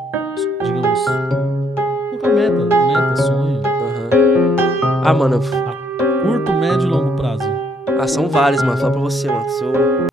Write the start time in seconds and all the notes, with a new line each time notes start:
Already playing: G5
0.13 D#4
0.37 G4
0.60 F3 G4
0.83 G#4 G#5
1.07 C3 F6
1.31 C#3 C#5
1.77 G#4 G#5
2.24 C4 C#4 G#4
2.48 F3
2.71 G#4 G#5
2.95 C3 F6
3.18 C#3 C#5
3.64 G#4 G#5
4.11 C4 C#4 G#4
4.35 F3
4.58 G4 G5
4.82 C3 D#6
5.05 C#3 C#5
5.52 G4 G5
5.99 C4 C#4 G4
6.22 D#3
6.46 G4 G5
6.70 C3 D#6
6.93 C#3 C#5
7.40 G4 G5
7.87 C4 C#4 G4
8.12 D#3
8.33 G#4 G#5
8.58 C3 F6
8.80 C#3 C#5
9.28 G#4 G#5
9.74 C4 C#4 G#4
9.98 F3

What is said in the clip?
digamos, colocar meta, meta, sonho, Aham. Ah, mano, curto, médio e longo prazo? Ah, são vários, mano. Fala pra você, mano. Se eu,